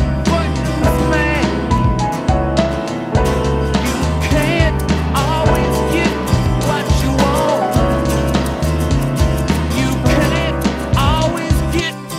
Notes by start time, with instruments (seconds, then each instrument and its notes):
Already playing: picked electric bass C#2, upright piano B3 D#4 E4 C#5, clean electric guitar D#4
0.00 clean electric guitar E3 B3
0.25 picked electric bass D#2, clean electric guitar C#3 E3 B3 D#4, snare, closed hi-hat
0.54 picked electric bass C2, clean electric guitar E3 B3 D#4, closed hi-hat
0.81 picked electric bass C#2, clean electric guitar C#3 E3 B3 D#4, upright piano B3 D#4 E4, kick, closed hi-hat
0.87 upright piano B4
1.00 snare
1.12 clean electric guitar E3 B3 D#4, closed hi-hat
1.41 clean electric guitar C#3 E3 B3 D#4, snare, closed hi-hat
1.69 picked electric bass B1, clean electric guitar E3 B3 D#4, upright piano B5, kick, closed hi-hat
1.84 kick
1.98 clean electric guitar C#3 E3 B3 D#4, upright piano G#5, closed hi-hat
2.28 picked electric bass C#2, clean electric guitar E3 B3 D#4, upright piano B3 E4 C#5 D#5 F#5, kick, closed hi-hat
2.56 clean electric guitar C#3 E3 B3 D#4, upright piano E5, snare, closed hi-hat
2.86 clean electric guitar E3 B3 D#4, closed hi-hat
3.12 picked electric bass C#2, clean electric guitar C#3 F#3, upright piano A3 D#4 F#4, kick, closed hi-hat
3.16 clean electric guitar B3 D#4 A4, upright piano B4
3.31 snare
3.43 picked electric bass C#2, clean electric guitar B3 D#4 A4, closed hi-hat
3.73 clean electric guitar C#3 F#3 B3 D#4 A4, snare, closed hi-hat
4.02 picked electric bass D#2, clean electric guitar B3 D#4 A4, closed hi-hat
4.30 picked electric bass C#3, clean electric guitar F#3 B3 D#4 A4, kick, closed hi-hat
4.59 picked electric bass C#2, clean electric guitar B3 D#4 A4, kick, closed hi-hat
4.88 picked electric bass D#2, clean electric guitar C#3 F#3 B3 D#4 A4, snare, closed hi-hat
5.17 picked electric bass C2, clean electric guitar B3 D#4 A4, closed hi-hat
5.43 picked electric bass C#2, clean electric guitar C#3 F#3 B3, upright piano A3 D#4 F#4, kick, closed hi-hat
5.47 clean electric guitar D#4 A4, upright piano B4
5.62 snare
5.74 clean electric guitar B3 D#4 A4, closed hi-hat
6.03 clean electric guitar C#3 F#3 B3 D#4 A4, snare, closed hi-hat
6.32 picked electric bass B1, clean electric guitar B3 D#4 A4, kick, closed hi-hat
6.46 kick
6.60 clean electric guitar F#3 B3 D#4 A4, closed hi-hat
6.89 picked electric bass C#2, clean electric guitar B3 D#4 A4, kick, closed hi-hat
7.17 clean electric guitar C#3 F#3 B3 D#4 A4, upright piano B4, snare, closed hi-hat
7.33 upright piano C#5
7.47 clean electric guitar B3 D#4 A4, upright piano D#5, closed hi-hat
7.62 upright piano F#5
7.73 picked electric bass C#2, clean electric guitar C#3 E3 B3, upright piano B3 D#4 E4, kick, closed hi-hat
7.78 clean electric guitar D#4, upright piano C#5
7.92 snare
8.04 picked electric bass C#2, clean electric guitar E3 B3 D#4, closed hi-hat
8.33 clean electric guitar C#3 E3 B3 D#4, snare, closed hi-hat
8.62 picked electric bass D#2, clean electric guitar E3 B3 D#4, closed hi-hat
8.91 picked electric bass C#3, clean electric guitar C#3 E3 B3 D#4, kick, closed hi-hat
9.19 picked electric bass C#2, clean electric guitar E3 B3 D#4, kick, closed hi-hat
9.48 picked electric bass D#2, clean electric guitar C#3 E3 B3 D#4, snare, closed hi-hat
9.77 picked electric bass C2, clean electric guitar E3 B3 D#4, closed hi-hat
10.04 picked electric bass C#2, clean electric guitar C#3 E3 B3, upright piano B3 D#4 E4, kick, closed hi-hat
10.08 clean electric guitar D#4, upright piano C#5
10.22 snare
10.35 clean electric guitar E3 B3 D#4, closed hi-hat
10.64 clean electric guitar C#3 E3 B3 D#4, snare, closed hi-hat
10.93 picked electric bass B1, clean electric guitar E3 B3 D#4, kick, closed hi-hat
11.06 kick
11.21 clean electric guitar C#3 E3 B3 D#4, closed hi-hat
11.50 picked electric bass C#2, clean electric guitar E3 B3 D#4, kick, closed hi-hat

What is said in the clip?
footloose man. You can't always get what you want. You can't always get